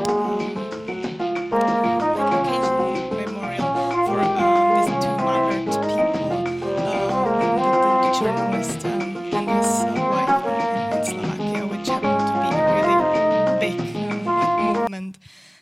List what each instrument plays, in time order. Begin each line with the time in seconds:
Already playing: upright bass D#2, trombone G#3, flute G#4
0.08 grand piano F#3 F#4 F#5, high bongo, high conga, long guiro, maracas
0.24 grand piano F#3 F#4 F#5, high conga, maracas
0.39 high bongo, high conga, short guiro, claves, maracas
0.55 upright bass D2, grand piano A3 A4 C5, high bongo, high conga, short guiro, maracas
0.71 high bongo, high conga, long guiro, maracas
0.87 grand piano F#3 F#4 F#5, high bongo, high conga, claves, maracas
1.03 upright bass C#2, high bongo, low bongo, high conga, short guiro, maracas
1.19 grand piano F3 F4 F5, high bongo, short guiro, maracas
1.35 high bongo, high conga, long guiro, claves, maracas
1.51 grand piano G#3 G#4 C5, trombone A#3, flute A#4, high conga, maracas
1.67 high bongo, high conga, short guiro, maracas
1.83 upright bass G#1, grand piano F3 F4 F5, short guiro, claves, maracas
1.99 trombone D#4, flute D#5, high bongo, high conga, long guiro, maracas
2.15 grand piano G#3 G#4 C5, trombone C#4, flute C#5, high conga, maracas
2.31 upright bass C2, grand piano F3 F4 F5, high bongo, low bongo, high conga, short guiro, claves, maracas
2.47 trombone C4, flute C5, high bongo, short guiro, maracas
2.63 grand piano F#3 F#4 F#5, high bongo, high conga, long guiro, maracas
2.79 grand piano F#3 F#4 F#5, high conga, maracas
2.95 high bongo, high conga, short guiro, claves, maracas
3.11 upright bass F2, grand piano A3 A4 C5, high bongo, high conga, short guiro, maracas
3.27 high bongo, high conga, long guiro, maracas
3.42 upright bass C2, grand piano F3 F4 F5, high bongo, high conga, claves, maracas
3.59 upright bass A#1, trombone C#4, flute C#5, high bongo, low bongo, high conga, short guiro, maracas
3.74 grand piano F3 F4 F5, high bongo, short guiro, maracas
3.91 trombone F4, flute F5, high bongo, high conga, long guiro, claves, maracas
4.06 grand piano G#3 F4 A#4, trombone G4, flute G5, high conga, maracas
4.22 high bongo, high conga, short guiro, maracas
4.38 upright bass F2, grand piano F3 F4 F5, trombone F4, flute F5, high bongo, short guiro, claves, maracas
4.55 high bongo, high conga, long guiro, maracas
4.70 grand piano G#3 G#4 A#4, high bongo, high conga, maracas
4.86 upright bass C2, grand piano F3 F4 F5, trombone C#4, flute C#5, high bongo, low bongo, high conga, short guiro, claves, maracas
5.02 high bongo, high conga, short guiro, maracas
5.18 grand piano E3 E4 E5, trombone C4, flute C5, high bongo, high conga, long guiro, maracas
5.34 grand piano E3 E4 E5, maracas
5.50 high bongo, high conga, short guiro, claves, maracas
5.66 upright bass G#1, grand piano G#3 G#4 A#4, trombone C#4, flute C#5, high bongo, high conga, short guiro, maracas
5.82 trombone D#4, flute D#5, high bongo, high conga, long guiro, maracas
5.98 upright bass F#1, grand piano E3 C4 D#5, high bongo, high conga, claves, maracas
6.13 upright bass F1, high bongo, low bongo, high conga, short guiro, maracas
6.30 grand piano F3 F4 F5, high bongo, short guiro, maracas
6.46 high bongo, high conga, long guiro, claves, maracas
6.61 grand piano F3 G4 C5, trombone G3, flute G4, high conga, maracas
6.77 high bongo, high conga, short guiro, maracas
6.93 upright bass C2, grand piano F3 F4 F5, high bongo, short guiro, claves, maracas
7.09 trombone C4, flute C5, high bongo, high conga, long guiro, maracas
7.25 grand piano G#3 G#4 C5, trombone A#3, flute A#4, high bongo, high conga, maracas
7.41 upright bass G1, grand piano F3 F4 F5, high bongo, low bongo, high conga, short guiro, claves, maracas
7.57 trombone C4, flute C5, high bongo, high conga, short guiro, maracas
7.73 grand piano F3 F4 F5, high bongo, high conga, long guiro, maracas
7.88 grand piano F3 F4 F5, high conga, maracas
8.05 high bongo, high conga, short guiro, claves, maracas
8.20 upright bass C2, grand piano G3 G4 A#4, trombone A#3, flute A#4, high bongo, high conga, short guiro, maracas
8.37 high bongo, high conga, long guiro, maracas
8.52 grand piano E3 E4 E5, high bongo, high conga, claves, maracas
8.68 upright bass F2, low bongo, high conga, short guiro, maracas
8.84 grand piano F3 F4 F5, low bongo, high conga, short guiro, maracas
9.00 high bongo, high conga, long guiro, claves, maracas
9.15 grand piano F3 F4, high conga, maracas
9.31 trombone G#3, flute G#4, high bongo, high conga, short guiro, maracas
9.47 upright bass G#2, grand piano G#3 G#4, trombone A#3, flute A#4, high bongo, short guiro, claves, maracas
9.64 high bongo, high conga, long guiro, maracas
9.79 grand piano F4 F5, high bongo, high conga, maracas
9.88 trombone A#3, flute A#4
9.95 upright bass D#2, trombone C4, flute C5, high bongo, low bongo, high conga, short guiro, claves, maracas
10.11 grand piano C#4 C#5, high bongo, high conga, short guiro, maracas
10.26 grand piano F#3 F#4, trombone C#4, flute C#5, high bongo, high conga, long guiro, maracas
10.43 trombone A#3, grand piano C#4 C#5, flute A#4, high conga, maracas
10.59 grand piano A#3 A#4, high bongo, high conga, short guiro, claves, maracas
10.75 upright bass G#1, high bongo, high conga, short guiro, maracas
10.91 grand piano D#4 D#5, high bongo, high conga, long guiro, maracas
11.07 grand piano F#3 F#4, high bongo, high conga, claves, maracas
11.23 upright bass C#2, high bongo, low bongo, high conga, short guiro, maracas
11.39 grand piano G#3 G#4, high bongo, high conga, short guiro, maracas
11.55 high bongo, high conga, long guiro, claves, maracas
11.70 grand piano F3 F4, high conga, maracas
11.87 trombone C4, flute C5, high bongo, high conga, short guiro, maracas
12.02 upright bass G#1, grand piano G#3 G#4, trombone C#4, flute C#5, high bongo, short guiro, claves, maracas
12.19 high bongo, high conga, long guiro, maracas
12.34 grand piano F4 F5, high bongo, high conga, maracas
12.50 upright bass F1, flute D#5, high bongo, low bongo, high conga, short guiro, claves, maracas
12.54 trombone D#4
12.66 grand piano C4 C5, high bongo, high conga, short guiro, maracas
12.82 grand piano F3 F4, trombone F4, flute F5, high bongo, high conga, long guiro, maracas
12.98 grand piano C4 C5, trombone D#4, flute D#5, high conga, maracas
13.14 grand piano A3 A4, high bongo, high conga, short guiro, claves, maracas
13.30 upright bass C2, high conga, short guiro, maracas
13.46 grand piano C4 C5, high bongo, high conga, long guiro, maracas
13.62 grand piano F3 F4, high bongo, high conga, claves, maracas
13.78 upright bass A#1, high bongo, low bongo, high conga, short guiro, maracas
13.94 grand piano G#3 G#4, high bongo, high conga, short guiro, maracas
14.10 high bongo, high conga, long guiro, claves, maracas
14.25 grand piano F3 F4, trombone F4, flute F5, high conga, maracas
14.42 high bongo, high conga, short guiro, maracas
14.58 upright bass F2, grand piano G#3 G#4, high bongo, short guiro, claves, maracas
14.74 trombone A#3, flute A#4, high bongo, high conga, long guiro, maracas